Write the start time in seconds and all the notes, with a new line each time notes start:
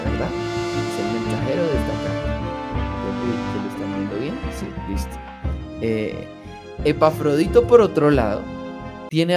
0.03 A1 A2 F3 A3 D4 F4 A4 D5 F5, taiko
0.22 A1 F3 A3
0.38 A1 D3 F3
0.55 A1 F3 A3, taiko low-mid
0.72 A1 A3 D4
1.05 A1 D3 F3
1.22 A1 A3 D4
1.39 A1 D3 F3 A3 D4 D5
1.56 A1 D3 F3, taiko rim
1.72 A1 A3 D4, taiko
1.89 A1 F3 A3, taiko rim
2.06 A1 D3 F3, taiko low-mid
2.23 A1 A3 D4, taiko
2.40 A1 C3 F3 A3 C4 C5
2.73 G1 G2 B2 G3 B3 D4 B4, taiko
2.90 G1 G3 B3, taiko rim
3.07 G1 D3 G3
3.24 G1 G3 B3, taiko low-mid
3.40 G1 B3 D4
3.59 taiko rim
3.75 G1 D3 G3 B3 D4 D5
3.91 G1 B3 D4, taiko rim
4.09 C2 E3 G3 A#3 C4 E4 C5 E5
4.26 C2 E3 G3
4.42 C2 A#3 C4, taiko
4.60 C2 G3 A#3
4.76 C2 E3 G3 A#5, taiko low-mid
4.93 C2 A#3 C4, taiko
5.10 C2 G3 A#3 G#5
5.28 taiko rim
5.43 F1 F2 F3 G#3 C4 D#4 G#4 C5 D#5 F5, taiko
5.61 F2 F3
5.78 F1 F2 G#3
5.95 F2 F3
6.11 F1 F2 C4
6.44 F1 F2 G#3 G#4 G#5
6.61 F2 F3
6.78 F1 F2 C4 F4 F5, taiko
6.95 F2 F3, taiko low-mid
7.12 F1 F2 G#3, taiko low-mid
7.30 F2 F3
7.46 F1 F2 C4, taiko
7.63 F2 F3, taiko low-mid
7.79 F1 F2 G#3 D#4 D#5, taiko low-mid
7.97 F2 F3
8.11 F1 F2 C4 C5, taiko
8.31 F2 F3
8.48 F1 F2 G#3
8.65 F2 F3
8.81 F1 F2 C4 C5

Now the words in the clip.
¿verdad? Es el mensajero de esta carta. Creo que, lo están viendo bien. Sí, listo. Eh, Epafrodito, por otro lado, tiene